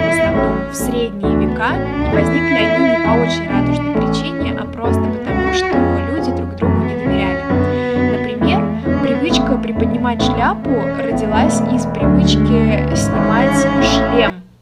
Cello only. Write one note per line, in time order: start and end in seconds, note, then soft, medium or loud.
0.00 0.34 E4 medium
0.34 0.97 C#4 medium
1.26 1.50 A3 medium
1.48 1.72 B3 medium
1.70 1.94 C#4 medium
1.93 2.16 D4 medium
2.15 3.49 E4 loud
3.50 3.95 D4 medium
3.94 4.62 C#4 medium
4.85 5.08 A3 medium
5.06 5.30 B3 medium
5.28 5.74 F#4 medium
5.73 6.40 C#4 medium
6.62 6.85 A3 medium
6.83 7.07 B3 medium
7.05 7.52 C#4 medium
7.50 8.40 B3 loud
8.40 8.71 G#3 medium
8.69 8.84 A3 medium
8.85 9.16 C#4 medium
9.15 9.32 B3 medium
9.30 10.65 A3 medium
10.65 11.12 C#4 medium
11.10 11.78 A3 medium
12.02 12.27 F#3 medium
12.25 12.50 G#3 medium
12.49 12.72 A3 medium
12.71 12.91 B3 medium
12.91 14.29 C#4 loud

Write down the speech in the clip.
в основном в средние века, и возникли они не по очень радужной причине, а просто потому, что люди друг другу не доверяли. Например, привычка приподнимать шляпу родилась из привычки снимать шлем